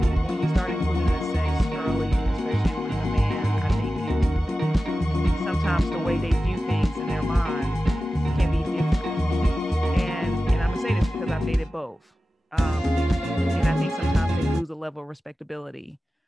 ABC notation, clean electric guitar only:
X:1
M:4/4
L:1/16
Q:1/4=115
K:Ebdor
V:1 name="Clean electric guitar"
[B,DGB]2 z [B,DGB] z [B,DGB] z2 [B,DGB] z2 [B,DGB] z [B,DGB] [B,DGB] z | [G,CEB]2 z [G,CEB] z2 [G,CEB] z2 [G,CEB] [G,CEB] z [G,CEB] z2 [G,CEB] | [G,DEB] z2 [G,DEB] z [G,DEB] z2 [G,DEB] z2 [G,DEB] z [G,DEB] [G,DEB] z | [A,CGB]2 z [A,CGB] z2 [A,CGB] z2 [A,CGB] [A,CGB] z [A,CGB] z2 [A,CGB] |
[B,DGB] z2 [B,DGB] z [B,DGB] z2 [B,DGB] z2 [B,DGB] z [B,DGB] [B,DGB] z | [A,CGB]2 z [A,CGB] z2 [A,CGB] z8 z | [A,DFc] z2 [A,DFc] z [A,DFc] z2 [A,DFc] z2 [A,DFc] z [A,DFc] [A,DFc] z |]